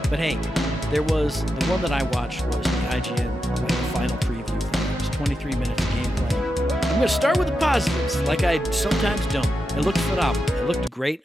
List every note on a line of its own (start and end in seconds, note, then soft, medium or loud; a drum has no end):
0.00 2.09 C#3 medium
0.00 2.09 G#3 medium
0.00 2.09 E4 medium
0.04 0.14 A1 loud
0.04 2.11 E3 medium
0.04 2.11 A3 medium
0.04 kick loud
0.04 closed hi-hat medium
0.30 0.50 A1 medium
0.30 closed hi-hat medium
0.43 closed hi-hat medium
0.56 0.76 A1 medium
0.56 snare loud
0.56 closed hi-hat medium
0.82 0.92 A1 medium
0.82 closed hi-hat medium
0.95 kick medium
0.95 closed hi-hat medium
1.09 1.28 A1 loud
1.09 kick loud
1.09 closed hi-hat medium
1.35 1.55 A1 medium
1.35 closed hi-hat medium
1.48 closed hi-hat medium
1.61 1.81 A1 medium
1.61 snare loud
1.61 closed hi-hat medium
1.87 2.07 A1 loud
1.87 closed hi-hat medium
2.00 closed hi-hat medium
2.13 2.23 B1 loud
2.13 6.27 D#3 medium
2.13 4.20 F#3 medium
2.13 4.20 B3 medium
2.13 4.20 C#4 medium
2.13 4.20 F#4 medium
2.13 kick loud
2.13 closed hi-hat medium
2.39 2.59 B1 medium
2.39 closed hi-hat medium
2.52 closed hi-hat medium
2.65 2.85 B1 medium
2.65 snare loud
2.65 closed hi-hat medium
2.91 3.01 B1 medium
2.91 closed hi-hat medium
3.04 closed hi-hat medium
3.17 3.37 B1 loud
3.17 kick loud
3.17 closed hi-hat medium
3.43 3.63 B1 medium
3.43 closed hi-hat medium
3.56 closed hi-hat medium
3.69 3.89 B1 medium
3.69 snare loud
3.69 closed hi-hat medium
3.95 4.15 B1 loud
3.95 closed hi-hat medium
4.09 closed hi-hat medium
4.22 4.32 G#1 loud
4.22 8.35 G#3 medium
4.22 6.28 C4 medium
4.22 kick loud
4.22 closed hi-hat medium
4.48 4.67 G#1 medium
4.48 closed hi-hat medium
4.61 closed hi-hat medium
4.74 4.94 G#1 medium
4.74 snare loud
4.74 closed hi-hat medium
5.00 5.10 G#1 medium
5.00 closed hi-hat medium
5.13 kick medium
5.13 closed hi-hat medium
5.26 5.46 G#1 medium
5.26 kick loud
5.26 closed hi-hat medium
5.52 5.72 G#1 medium
5.52 closed hi-hat medium
5.52 high tom medium
5.65 closed hi-hat medium
5.78 5.98 G#1 medium
5.78 snare loud
5.78 closed hi-hat medium
5.78 mid tom medium
5.91 mid tom medium
6.04 6.24 G#1 loud
6.04 closed hi-hat medium
6.17 closed hi-hat medium
6.17 mid tom medium
6.30 6.40 C#2 loud
6.30 10.44 C#3 medium
6.30 10.44 E3 medium
6.30 6.49 B3 medium
6.30 8.37 B3 medium
6.30 6.49 C#4 medium
6.30 10.44 C#4 medium
6.30 6.49 E4 loud
6.30 6.71 B4 loud
6.30 kick loud
6.30 closed hi-hat medium
6.57 6.76 C#2 medium
6.57 closed hi-hat medium
6.70 6.93 B3 medium
6.70 6.93 C#4 medium
6.70 6.93 E4 loud
6.70 7.11 E5 loud
6.70 closed hi-hat medium
6.83 7.02 C#2 medium
6.83 snare loud
6.83 closed hi-hat medium
6.96 7.32 B3 medium
6.96 7.32 C#4 medium
6.96 7.32 E4 loud
7.09 7.19 C#2 medium
7.09 7.37 D#5 loud
7.09 closed hi-hat medium
7.22 closed hi-hat medium
7.35 7.55 C#2 loud
7.35 7.71 B3 medium
7.35 7.71 C#4 medium
7.35 7.71 D#4 medium
7.35 7.89 C#5 loud
7.35 kick loud
7.35 closed hi-hat medium
7.61 7.81 C#2 medium
7.61 closed hi-hat medium
7.74 8.10 B3 medium
7.74 8.10 C#4 medium
7.74 8.10 E4 loud
7.74 closed hi-hat medium
7.87 8.07 C#2 medium
7.87 8.39 B4 loud
7.87 snare loud
7.87 closed hi-hat medium
8.13 8.33 C#2 loud
8.13 8.36 B3 medium
8.13 8.36 C#4 medium
8.13 8.36 E4 loud
8.13 closed hi-hat medium
8.26 closed hi-hat medium
8.39 8.49 A1 loud
8.39 8.58 A3 medium
8.39 10.46 A3 medium
8.39 8.58 C#4 medium
8.39 8.58 G#4 medium
8.39 9.13 A4 loud
8.39 10.46 G#5 medium
8.39 kick loud
8.39 closed hi-hat medium
8.65 8.85 A1 medium
8.65 closed hi-hat medium
8.78 9.01 A3 medium
8.78 9.01 C#4 medium
8.78 9.01 G#4 loud
8.78 closed hi-hat medium
8.91 9.11 A1 medium
8.91 snare loud
8.91 closed hi-hat loud
9.04 9.40 A3 medium
9.04 9.40 C#4 medium
9.04 9.40 G#4 medium
9.17 9.27 A1 medium
9.17 closed hi-hat medium
9.30 kick medium
9.30 closed hi-hat medium
9.43 9.63 A1 loud
9.43 9.79 A3 medium
9.43 9.80 C#4 medium
9.43 9.80 F#4 medium
9.43 kick loud
9.43 closed hi-hat medium
9.69 9.89 A1 medium
9.69 closed hi-hat medium
9.83 10.19 A3 medium
9.83 10.19 C#4 medium
9.83 10.19 G#4 loud
9.83 closed hi-hat medium
9.96 10.15 A1 medium
9.96 10.49 G#4 medium
9.96 snare loud
9.96 closed hi-hat medium
10.22 10.41 A1 loud
10.22 10.45 A3 loud
10.22 10.45 C#4 medium
10.22 10.45 G#4 loud
10.22 closed hi-hat medium
10.35 closed hi-hat medium
10.48 10.58 B1 loud
10.48 10.88 D#3 medium
10.48 10.88 F#3 medium
10.48 10.66 B3 medium
10.48 10.88 B3 medium
10.48 10.88 C#4 medium
10.48 10.66 C#4 medium
10.48 10.66 D#4 loud
10.48 10.88 F#4 medium
10.48 10.88 B4 loud
10.48 kick loud
10.48 closed hi-hat medium
10.74 10.88 B1 medium
10.74 closed hi-hat medium